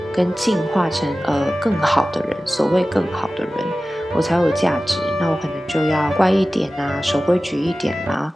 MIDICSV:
0, 0, Header, 1, 4, 480
1, 0, Start_track
1, 0, Tempo, 400000
1, 144, Time_signature, 4, 2, 24, 8
1, 4463, Tempo, 394737
1, 9848, End_track
2, 0, Start_track
2, 0, Title_t, "Sarangi"
2, 0, Program_c, 0, 110
2, 0, Note_on_c, 0, 69, 82
2, 163, Note_off_c, 0, 69, 0
2, 326, Note_on_c, 0, 72, 56
2, 410, Note_on_c, 0, 71, 83
2, 428, Note_off_c, 0, 72, 0
2, 642, Note_on_c, 0, 69, 80
2, 660, Note_off_c, 0, 71, 0
2, 1119, Note_on_c, 0, 71, 73
2, 1137, Note_off_c, 0, 69, 0
2, 1350, Note_on_c, 0, 72, 82
2, 1368, Note_off_c, 0, 71, 0
2, 1582, Note_off_c, 0, 72, 0
2, 1589, Note_on_c, 0, 74, 80
2, 2036, Note_off_c, 0, 74, 0
2, 2066, Note_on_c, 0, 74, 86
2, 2739, Note_off_c, 0, 74, 0
2, 2954, Note_on_c, 0, 72, 62
2, 3066, Note_on_c, 0, 71, 82
2, 3084, Note_off_c, 0, 72, 0
2, 3388, Note_on_c, 0, 69, 78
2, 3406, Note_off_c, 0, 71, 0
2, 3507, Note_off_c, 0, 69, 0
2, 3513, Note_on_c, 0, 69, 77
2, 3589, Note_on_c, 0, 67, 65
2, 3607, Note_off_c, 0, 69, 0
2, 3688, Note_on_c, 0, 69, 81
2, 3706, Note_off_c, 0, 67, 0
2, 3997, Note_off_c, 0, 69, 0
2, 4217, Note_on_c, 0, 71, 83
2, 4478, Note_on_c, 0, 69, 90
2, 4497, Note_off_c, 0, 71, 0
2, 4952, Note_on_c, 0, 71, 85
2, 4970, Note_off_c, 0, 69, 0
2, 5189, Note_on_c, 0, 72, 96
2, 5207, Note_off_c, 0, 71, 0
2, 5431, Note_on_c, 0, 74, 90
2, 5449, Note_off_c, 0, 72, 0
2, 5899, Note_off_c, 0, 74, 0
2, 5906, Note_on_c, 0, 74, 98
2, 6581, Note_off_c, 0, 74, 0
2, 6865, Note_on_c, 0, 77, 95
2, 7118, Note_on_c, 0, 76, 91
2, 7137, Note_off_c, 0, 77, 0
2, 7355, Note_off_c, 0, 76, 0
2, 7360, Note_on_c, 0, 74, 82
2, 7579, Note_off_c, 0, 74, 0
2, 8107, Note_on_c, 0, 77, 82
2, 8313, Note_on_c, 0, 76, 83
2, 8331, Note_off_c, 0, 77, 0
2, 8531, Note_off_c, 0, 76, 0
2, 8539, Note_on_c, 0, 74, 74
2, 8766, Note_off_c, 0, 74, 0
2, 9267, Note_on_c, 0, 77, 83
2, 9455, Note_off_c, 0, 77, 0
2, 9455, Note_on_c, 0, 77, 60
2, 9504, Note_on_c, 0, 76, 91
2, 9522, Note_off_c, 0, 77, 0
2, 9742, Note_off_c, 0, 76, 0
2, 9772, Note_on_c, 0, 74, 84
2, 9848, Note_off_c, 0, 74, 0
2, 9848, End_track
3, 0, Start_track
3, 0, Title_t, "Tanpura"
3, 0, Program_c, 1, 104
3, 0, Note_on_c, 1, 38, 53
3, 0, Note_on_c, 1, 45, 68
3, 0, Note_on_c, 1, 50, 58
3, 626, Note_off_c, 1, 50, 0
3, 626, Note_on_c, 1, 50, 57
3, 1323, Note_off_c, 1, 50, 0
3, 1323, Note_on_c, 1, 50, 57
3, 2013, Note_off_c, 1, 38, 0
3, 2018, Note_on_c, 1, 38, 50
3, 2713, Note_off_c, 1, 45, 0
3, 2717, Note_on_c, 1, 45, 61
3, 3410, Note_off_c, 1, 50, 0
3, 3410, Note_on_c, 1, 50, 63
3, 4112, Note_off_c, 1, 50, 0
3, 4112, Note_on_c, 1, 50, 50
3, 4810, Note_off_c, 1, 38, 0
3, 4815, Note_on_c, 1, 38, 64
3, 5495, Note_off_c, 1, 45, 0
3, 5500, Note_on_c, 1, 45, 57
3, 6192, Note_off_c, 1, 50, 0
3, 6192, Note_on_c, 1, 50, 57
3, 6883, Note_off_c, 1, 50, 0
3, 6883, Note_on_c, 1, 50, 58
3, 7560, Note_off_c, 1, 38, 0
3, 7565, Note_on_c, 1, 38, 57
3, 8253, Note_off_c, 1, 45, 0
3, 8258, Note_on_c, 1, 45, 60
3, 8975, Note_off_c, 1, 50, 0
3, 8975, Note_on_c, 1, 50, 58
3, 9759, Note_off_c, 1, 45, 0
3, 9759, Note_on_c, 1, 45, 64
3, 9848, Note_off_c, 1, 38, 0
3, 9848, Note_off_c, 1, 45, 0
3, 9848, Note_off_c, 1, 50, 0
3, 9848, End_track
4, 0, Start_track
4, 0, Title_t, "Tabla"
4, 143, Note_on_c, 9, 63, 77
4, 263, Note_off_c, 9, 63, 0
4, 390, Note_on_c, 9, 60, 58
4, 510, Note_off_c, 9, 60, 0
4, 621, Note_on_c, 9, 60, 76
4, 741, Note_off_c, 9, 60, 0
4, 863, Note_on_c, 9, 60, 62
4, 983, Note_off_c, 9, 60, 0
4, 1104, Note_on_c, 9, 60, 64
4, 1104, Note_on_c, 9, 64, 62
4, 1224, Note_off_c, 9, 60, 0
4, 1224, Note_off_c, 9, 64, 0
4, 1348, Note_on_c, 9, 64, 52
4, 1468, Note_off_c, 9, 64, 0
4, 1585, Note_on_c, 9, 60, 73
4, 1585, Note_on_c, 9, 64, 65
4, 1705, Note_off_c, 9, 60, 0
4, 1705, Note_off_c, 9, 64, 0
4, 1824, Note_on_c, 9, 64, 50
4, 1944, Note_off_c, 9, 64, 0
4, 2059, Note_on_c, 9, 60, 102
4, 2059, Note_on_c, 9, 64, 91
4, 2179, Note_off_c, 9, 60, 0
4, 2179, Note_off_c, 9, 64, 0
4, 2296, Note_on_c, 9, 64, 69
4, 2416, Note_off_c, 9, 64, 0
4, 2536, Note_on_c, 9, 60, 80
4, 2656, Note_off_c, 9, 60, 0
4, 2775, Note_on_c, 9, 37, 62
4, 2895, Note_off_c, 9, 37, 0
4, 3013, Note_on_c, 9, 60, 76
4, 3133, Note_off_c, 9, 60, 0
4, 3254, Note_on_c, 9, 37, 56
4, 3374, Note_off_c, 9, 37, 0
4, 3490, Note_on_c, 9, 60, 69
4, 3490, Note_on_c, 9, 64, 67
4, 3610, Note_off_c, 9, 60, 0
4, 3610, Note_off_c, 9, 64, 0
4, 3733, Note_on_c, 9, 64, 51
4, 3853, Note_off_c, 9, 64, 0
4, 3978, Note_on_c, 9, 63, 71
4, 4098, Note_off_c, 9, 63, 0
4, 4221, Note_on_c, 9, 60, 53
4, 4341, Note_off_c, 9, 60, 0
4, 4456, Note_on_c, 9, 60, 74
4, 4577, Note_off_c, 9, 60, 0
4, 4698, Note_on_c, 9, 60, 56
4, 4819, Note_off_c, 9, 60, 0
4, 4933, Note_on_c, 9, 60, 72
4, 4933, Note_on_c, 9, 64, 62
4, 5054, Note_off_c, 9, 60, 0
4, 5054, Note_off_c, 9, 64, 0
4, 5173, Note_on_c, 9, 64, 47
4, 5294, Note_off_c, 9, 64, 0
4, 5426, Note_on_c, 9, 60, 75
4, 5426, Note_on_c, 9, 64, 61
4, 5547, Note_off_c, 9, 60, 0
4, 5547, Note_off_c, 9, 64, 0
4, 5668, Note_on_c, 9, 64, 49
4, 5790, Note_off_c, 9, 64, 0
4, 5901, Note_on_c, 9, 60, 99
4, 5901, Note_on_c, 9, 64, 87
4, 6023, Note_off_c, 9, 60, 0
4, 6023, Note_off_c, 9, 64, 0
4, 6140, Note_on_c, 9, 64, 64
4, 6261, Note_off_c, 9, 64, 0
4, 6373, Note_on_c, 9, 60, 75
4, 6495, Note_off_c, 9, 60, 0
4, 6611, Note_on_c, 9, 37, 62
4, 6733, Note_off_c, 9, 37, 0
4, 6851, Note_on_c, 9, 37, 69
4, 6973, Note_off_c, 9, 37, 0
4, 7101, Note_on_c, 9, 63, 73
4, 7101, Note_on_c, 9, 64, 60
4, 7223, Note_off_c, 9, 63, 0
4, 7223, Note_off_c, 9, 64, 0
4, 7333, Note_on_c, 9, 60, 86
4, 7333, Note_on_c, 9, 64, 87
4, 7455, Note_off_c, 9, 60, 0
4, 7455, Note_off_c, 9, 64, 0
4, 8068, Note_on_c, 9, 37, 64
4, 8190, Note_off_c, 9, 37, 0
4, 8308, Note_on_c, 9, 63, 77
4, 8308, Note_on_c, 9, 64, 62
4, 8430, Note_off_c, 9, 63, 0
4, 8430, Note_off_c, 9, 64, 0
4, 8541, Note_on_c, 9, 60, 92
4, 8541, Note_on_c, 9, 64, 84
4, 8663, Note_off_c, 9, 60, 0
4, 8663, Note_off_c, 9, 64, 0
4, 9262, Note_on_c, 9, 37, 75
4, 9383, Note_off_c, 9, 37, 0
4, 9500, Note_on_c, 9, 63, 71
4, 9500, Note_on_c, 9, 64, 63
4, 9622, Note_off_c, 9, 63, 0
4, 9622, Note_off_c, 9, 64, 0
4, 9743, Note_on_c, 9, 60, 105
4, 9743, Note_on_c, 9, 64, 96
4, 9848, Note_off_c, 9, 60, 0
4, 9848, Note_off_c, 9, 64, 0
4, 9848, End_track
0, 0, End_of_file